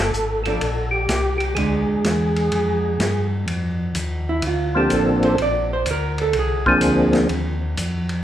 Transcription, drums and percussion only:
0.14 hi-hat pedal
0.45 ride
0.61 ride
1.09 snare, hi-hat pedal, ride
1.40 ride
1.56 ride
2.04 snare, hi-hat pedal, ride
2.36 ride
2.52 ride
3.00 snare, hi-hat pedal, ride
3.48 ride
3.95 hi-hat pedal, ride
4.42 ride
4.90 hi-hat pedal, ride
5.23 ride
5.38 ride
5.86 hi-hat pedal, ride
6.18 ride
6.33 ride
6.66 kick
6.81 hi-hat pedal, ride
7.13 snare, ride
7.29 ride
7.77 hi-hat pedal, ride
8.09 ride

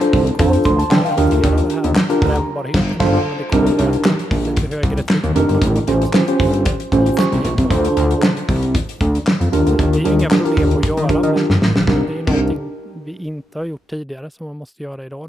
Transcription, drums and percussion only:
0.01 closed hi-hat
0.13 kick, open hi-hat
0.27 closed hi-hat
0.39 kick, closed hi-hat
0.53 closed hi-hat
0.65 kick, closed hi-hat
0.79 closed hi-hat
0.91 snare, clap
1.06 closed hi-hat
1.18 closed hi-hat
1.31 closed hi-hat
1.44 kick, closed hi-hat
1.58 closed hi-hat
1.70 closed hi-hat
1.84 closed hi-hat
1.96 snare, clap
2.10 closed hi-hat
2.22 kick, open hi-hat
2.35 closed hi-hat
2.74 kick, snare, crash
3.00 kick, snare, crash
3.52 kick, closed hi-hat
3.66 closed hi-hat
3.79 closed hi-hat
3.93 closed hi-hat
4.05 snare, clap
4.19 closed hi-hat
4.31 kick, open hi-hat
4.45 closed hi-hat
4.57 kick, closed hi-hat
4.71 closed hi-hat
4.83 kick, closed hi-hat
4.97 closed hi-hat
5.09 snare, clap
5.24 closed hi-hat
5.36 closed hi-hat
5.49 closed hi-hat
5.62 kick, closed hi-hat
5.76 closed hi-hat
5.88 closed hi-hat
6.02 closed hi-hat
6.13 snare, clap
6.28 closed hi-hat
6.39 kick, open hi-hat
6.54 closed hi-hat
6.65 kick, closed hi-hat
6.80 closed hi-hat
6.92 kick, closed hi-hat
7.06 closed hi-hat
7.18 snare, clap
7.32 closed hi-hat
7.45 closed hi-hat
7.58 kick, closed hi-hat
7.70 kick, closed hi-hat
7.85 closed hi-hat
7.97 closed hi-hat
8.11 closed hi-hat
8.22 snare, clap
8.37 closed hi-hat
8.49 kick, open hi-hat
8.63 closed hi-hat
8.75 kick, closed hi-hat
8.89 closed hi-hat
9.01 kick, closed hi-hat
9.15 closed hi-hat
9.27 snare, clap
9.41 closed hi-hat
9.53 closed hi-hat
9.67 closed hi-hat
9.79 kick, closed hi-hat
9.93 closed hi-hat
10.05 closed hi-hat
10.19 closed hi-hat
10.31 snare, clap
10.45 closed hi-hat
10.57 kick, open hi-hat
10.71 closed hi-hat
10.83 kick, closed hi-hat
10.97 closed hi-hat
11.09 kick, closed hi-hat
11.23 closed hi-hat
11.36 snare
11.50 snare
11.62 snare
11.76 snare
11.87 kick, snare
12.27 kick, crash

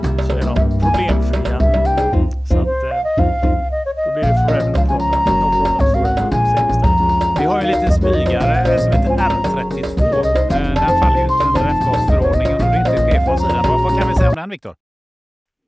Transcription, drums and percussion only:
0.04 pandeiro, shaker, surdo
0.19 pandeiro, tamborim, shaker
0.30 pandeiro, tamborim, shaker
0.42 pandeiro, shaker
0.56 pandeiro, tamborim, shaker, surdo
0.71 pandeiro, shaker
0.83 pandeiro
0.94 pandeiro, tamborim, shaker
1.09 pandeiro, tamborim, shaker, surdo
1.22 pandeiro, shaker
1.33 pandeiro, tamborim, shaker
1.45 pandeiro, tamborim, shaker
1.60 pandeiro, shaker, surdo
1.74 pandeiro, tamborim, shaker
1.85 pandeiro, shaker
1.98 pandeiro, tamborim, shaker
2.13 surdo
2.51 surdo
3.17 surdo
3.43 surdo
4.23 pandeiro, shaker, surdo
4.37 pandeiro, shaker, surdo
4.48 pandeiro, tamborim
4.60 pandeiro, shaker
4.75 pandeiro, tamborim, shaker, surdo
4.88 pandeiro, shaker
4.99 pandeiro
5.13 pandeiro, tamborim, shaker, surdo
5.27 pandeiro, tamborim, shaker, surdo
5.41 pandeiro, shaker
5.52 pandeiro
5.65 pandeiro, tamborim, shaker, surdo
5.80 pandeiro, shaker, surdo
5.94 pandeiro, shaker
6.05 pandeiro
6.17 pandeiro, tamborim, shaker, surdo
6.32 pandeiro, shaker, surdo
6.45 pandeiro, shaker, surdo
6.57 pandeiro, tamborim, shaker
6.69 pandeiro, shaker
6.84 pandeiro, tamborim, shaker, surdo
6.97 pandeiro, shaker
7.09 pandeiro
7.21 pandeiro, tamborim, shaker, surdo
7.36 pandeiro, tamborim, shaker, surdo
7.50 pandeiro, shaker
7.61 pandeiro, shaker
7.73 pandeiro, tamborim, shaker, surdo
7.87 pandeiro, shaker, surdo
8.01 pandeiro, shaker
8.13 pandeiro
8.26 pandeiro, tamborim, shaker, surdo
8.40 pandeiro, shaker, surdo
8.54 pandeiro, shaker, surdo
8.65 pandeiro, tamborim, shaker
8.78 pandeiro, shaker
8.92 pandeiro, tamborim, shaker, surdo
9.06 pandeiro, shaker
9.18 pandeiro, shaker
9.30 pandeiro, tamborim, shaker, surdo
9.44 pandeiro, tamborim, shaker, surdo
9.59 pandeiro, shaker
9.71 pandeiro, shaker
9.83 pandeiro, tamborim, shaker, surdo
9.98 pandeiro, shaker, surdo
10.12 pandeiro, shaker
10.23 pandeiro, shaker, surdo
10.35 pandeiro, tamborim, shaker, surdo
10.50 pandeiro, shaker, surdo
10.64 pandeiro, shaker, surdo
10.76 pandeiro, tamborim, shaker
10.88 pandeiro, shaker
11.02 pandeiro, tamborim, shaker, surdo
11.17 pandeiro, shaker
11.29 pandeiro
11.40 pandeiro, tamborim, shaker, surdo
11.55 pandeiro, tamborim, shaker, surdo
11.69 pandeiro, shaker
11.81 pandeiro, shaker
11.93 pandeiro, tamborim, shaker, surdo
12.08 pandeiro, shaker, surdo
12.22 pandeiro, shaker
12.33 pandeiro, shaker, surdo
12.45 pandeiro, tamborim, shaker, surdo
12.60 pandeiro, shaker, surdo
12.73 pandeiro, shaker, surdo
12.85 pandeiro, tamborim, shaker
12.97 pandeiro, shaker
13.11 pandeiro, tamborim, shaker, surdo
13.26 pandeiro, shaker
13.37 pandeiro, shaker
13.50 pandeiro, tamborim, shaker, surdo
13.64 pandeiro, tamborim, shaker, surdo
13.78 pandeiro, shaker
13.89 pandeiro, shaker
14.01 pandeiro, tamborim, shaker, surdo
14.16 pandeiro, shaker, surdo
14.30 pandeiro, shaker

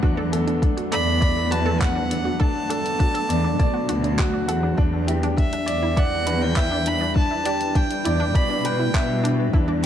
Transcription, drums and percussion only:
0.03 kick
0.33 closed hi-hat
0.48 closed hi-hat
0.62 kick, closed hi-hat
0.78 closed hi-hat
0.92 closed hi-hat
1.22 kick, closed hi-hat
1.52 closed hi-hat
1.81 kick, clap, closed hi-hat
2.11 closed hi-hat
2.40 kick
2.70 closed hi-hat
2.86 closed hi-hat
3.00 kick, closed hi-hat
3.15 closed hi-hat
3.30 closed hi-hat
3.59 kick, closed hi-hat
3.89 closed hi-hat
4.04 closed hi-hat
4.19 kick, clap, closed hi-hat
4.49 closed hi-hat
4.78 kick
5.08 closed hi-hat
5.23 closed hi-hat
5.38 kick, closed hi-hat
5.53 closed hi-hat
5.68 closed hi-hat
5.97 kick, closed hi-hat
6.27 closed hi-hat
6.56 kick, clap, closed hi-hat
6.86 closed hi-hat
7.16 kick
7.45 closed hi-hat
7.61 closed hi-hat
7.75 kick, closed hi-hat
7.91 closed hi-hat
8.05 closed hi-hat
8.35 kick, closed hi-hat
8.65 closed hi-hat
8.94 kick, clap, closed hi-hat
9.25 closed hi-hat
9.53 kick

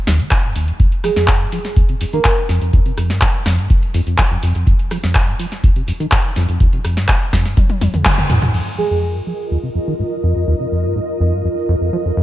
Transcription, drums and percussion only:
0.07 snare, open hi-hat
0.20 closed hi-hat
0.31 kick, clap, closed hi-hat
0.56 open hi-hat
0.68 closed hi-hat
0.80 kick, closed hi-hat, cabasa
0.92 closed hi-hat
1.04 cross-stick, open hi-hat, cabasa
1.16 snare, closed hi-hat, cabasa
1.28 kick, clap, closed hi-hat, cabasa
1.52 open hi-hat, cabasa
1.65 snare, closed hi-hat, cabasa
1.77 kick, closed hi-hat, cabasa
1.89 closed hi-hat
2.01 open hi-hat, cabasa
2.13 closed hi-hat, cabasa
2.25 kick, clap, closed hi-hat, cabasa
2.49 snare, open hi-hat, cabasa
2.62 closed hi-hat, cabasa
2.73 kick, closed hi-hat, cabasa
2.86 closed hi-hat
2.98 cross-stick, open hi-hat, cabasa
3.10 snare, closed hi-hat, cabasa
3.21 kick, clap, closed hi-hat, cabasa
3.46 cross-stick, snare, open hi-hat, cabasa
3.58 closed hi-hat, cabasa
3.70 kick, closed hi-hat, cabasa
3.83 closed hi-hat
3.94 open hi-hat, cabasa
4.07 closed hi-hat, cabasa
4.18 kick, clap, closed hi-hat, cabasa
4.43 open hi-hat, cabasa
4.55 closed hi-hat, cabasa
4.67 kick, closed hi-hat, cabasa
4.79 closed hi-hat
4.91 cross-stick, open hi-hat, cabasa
5.04 snare, closed hi-hat, cabasa
5.15 kick, clap, closed hi-hat, cabasa
5.39 open hi-hat, cabasa
5.52 snare, closed hi-hat, cabasa
5.64 kick, closed hi-hat, cabasa
5.76 closed hi-hat
5.88 open hi-hat, cabasa
6.00 closed hi-hat, cabasa
6.12 kick, clap, closed hi-hat, cabasa
6.36 snare, open hi-hat, cabasa
6.49 closed hi-hat, cabasa
6.60 kick, closed hi-hat, cabasa
6.73 closed hi-hat
6.85 cross-stick, open hi-hat, cabasa
6.97 snare, closed hi-hat, cabasa
7.08 kick, clap, closed hi-hat, cabasa
7.33 kick, cross-stick, snare, open hi-hat, cabasa
7.46 snare, closed hi-hat, cabasa
7.57 kick, closed hi-hat, high tom, cabasa
7.70 closed hi-hat, high tom
7.81 open hi-hat, high tom, cabasa
7.94 closed hi-hat, mid tom, cabasa
8.05 kick, clap, closed hi-hat, mid tom, cabasa
8.18 closed hi-hat, mid tom
8.30 mid tom, open hi-hat, cabasa
8.42 closed hi-hat, mid tom, cabasa
8.54 crash

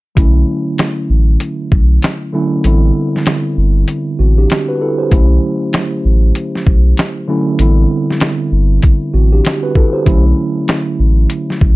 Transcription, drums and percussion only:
0.17 kick, closed hi-hat
0.78 snare, closed hi-hat
1.40 closed hi-hat
1.72 kick
2.02 snare, closed hi-hat
2.64 closed hi-hat
3.16 snare
3.26 snare, closed hi-hat
3.88 closed hi-hat
4.50 snare, closed hi-hat
5.12 kick, closed hi-hat
5.73 snare, closed hi-hat
6.35 closed hi-hat
6.55 snare
6.67 kick
6.97 snare, closed hi-hat
7.59 closed hi-hat
8.11 snare
8.20 snare, closed hi-hat
8.82 kick, closed hi-hat
9.45 snare, closed hi-hat
9.75 kick
10.06 kick, closed hi-hat
10.68 snare, closed hi-hat
11.30 closed hi-hat
11.50 snare
11.61 kick

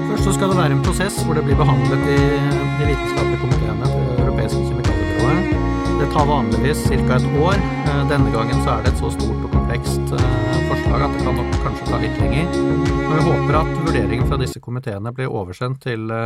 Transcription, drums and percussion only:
0.18 kick
0.51 tambourine
0.85 kick, clap
1.18 tambourine
1.51 kick
1.85 tambourine
2.18 kick, clap
2.51 tambourine
2.85 kick
3.17 clap, tambourine
3.51 kick, clap
3.85 tambourine
4.18 kick
4.52 tambourine
4.85 kick, clap
5.19 tambourine
5.52 kick
5.85 tambourine
6.19 kick, clap
6.52 tambourine
6.85 kick
7.19 tambourine
7.52 kick, clap
7.86 tambourine
8.19 kick
8.52 tambourine
8.86 kick, clap
9.20 tambourine
9.53 kick
9.86 tambourine
10.19 kick, clap
10.53 tambourine
10.86 kick
11.19 tambourine
11.53 kick, clap
11.86 tambourine
12.20 kick
12.53 tambourine
12.86 kick, clap
13.20 tambourine
13.53 kick
13.87 clap, tambourine
14.21 kick

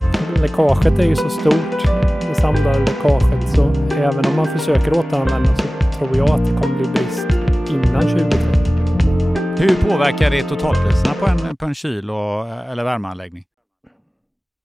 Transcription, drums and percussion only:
0.01 closed hi-hat
0.14 snare, closed hi-hat
0.36 kick, closed hi-hat
0.47 closed hi-hat
0.69 closed hi-hat
0.82 kick, closed hi-hat
1.02 closed hi-hat
1.18 closed hi-hat
1.38 snare, closed hi-hat
1.51 snare, closed hi-hat
1.72 closed hi-hat
1.84 kick, closed hi-hat
2.03 kick
2.08 closed hi-hat
2.21 closed hi-hat
2.38 kick, closed hi-hat
2.56 closed hi-hat
2.74 closed hi-hat
2.87 snare, closed hi-hat
3.08 kick, closed hi-hat
3.20 kick, closed hi-hat
3.41 closed hi-hat
3.54 kick, closed hi-hat
3.75 closed hi-hat
3.90 closed hi-hat
4.12 closed hi-hat
4.24 snare, closed hi-hat
4.44 closed hi-hat
4.59 closed hi-hat
4.75 kick
4.81 closed hi-hat
4.94 closed hi-hat
5.14 closed hi-hat
5.29 closed hi-hat
5.45 kick, closed hi-hat
5.59 snare, closed hi-hat
5.81 kick, closed hi-hat
5.92 closed hi-hat
6.14 closed hi-hat
6.27 kick, closed hi-hat
6.47 closed hi-hat
6.63 closed hi-hat
6.84 closed hi-hat
6.96 snare, closed hi-hat
7.17 closed hi-hat
7.30 kick, closed hi-hat
7.48 kick
7.53 closed hi-hat
7.66 closed hi-hat
7.84 kick, closed hi-hat
8.01 closed hi-hat
8.19 closed hi-hat
8.32 snare, closed hi-hat
8.54 kick, closed hi-hat
8.65 closed hi-hat
8.87 closed hi-hat
9.00 kick, closed hi-hat
9.20 closed hi-hat
9.36 closed hi-hat
9.57 closed hi-hat
9.69 snare, closed hi-hat
9.90 closed hi-hat
10.04 closed hi-hat
10.21 kick
10.26 closed hi-hat
10.39 closed hi-hat
10.59 closed hi-hat
10.75 closed hi-hat
10.90 kick, closed hi-hat
11.05 snare, closed hi-hat
11.27 kick, closed hi-hat
11.38 closed hi-hat

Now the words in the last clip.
läckaget är ju så stort, det samlade läckaget, så även om man försöker återanvända så tror jag att det kommer bli brist innan 2030. Hur påverkar det totalpriserna på en, på en kyl och, eller värmeanläggning?